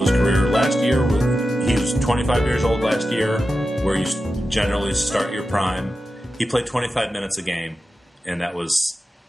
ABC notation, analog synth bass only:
X:1
M:4/4
L:1/16
Q:"Swing 16ths" 1/4=105
K:Bdor
V:1 name="Analog synth bass" clef=bass
B,,,3 z3 D,,2 B,, z B,, B,, z C,, G,,, A,,, | D,,3 z3 A,,2 D, z D, D, z E,, E,,, F,,, | B,,,3 z3 F,,2 B,, z B,, B,, z C,, F,,, G,,, | C,,3 z3 G,,2 C, z C, C, z C,, F,,, G,,, |]